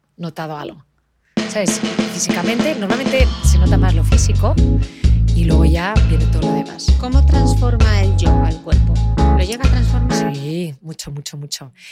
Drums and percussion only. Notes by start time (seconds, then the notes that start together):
1.37 snare
1.68 snare
1.83 snare
1.99 snare
2.29 snare
2.44 snare
2.59 snare
2.90 snare
3.06 snare
3.20 kick, crash
3.44 closed hi-hat
3.66 closed hi-hat
3.88 closed hi-hat
4.12 kick, cross-stick, closed hi-hat
4.35 closed hi-hat
4.58 kick, closed hi-hat
4.83 closed hi-hat
5.04 kick, closed hi-hat
5.28 closed hi-hat
5.50 closed hi-hat
5.75 closed hi-hat
5.96 kick, cross-stick, closed hi-hat
6.20 closed hi-hat
6.42 closed hi-hat
6.66 closed hi-hat
6.88 kick, closed hi-hat
7.12 closed hi-hat
7.34 closed hi-hat
7.56 closed hi-hat
7.80 kick, cross-stick, closed hi-hat
8.03 closed hi-hat
8.26 kick, closed hi-hat
8.50 closed hi-hat
8.72 kick, closed hi-hat
8.96 closed hi-hat
9.18 closed hi-hat
9.42 closed hi-hat
9.64 kick, cross-stick, closed hi-hat
9.88 closed hi-hat
10.10 closed hi-hat
10.34 closed hi-hat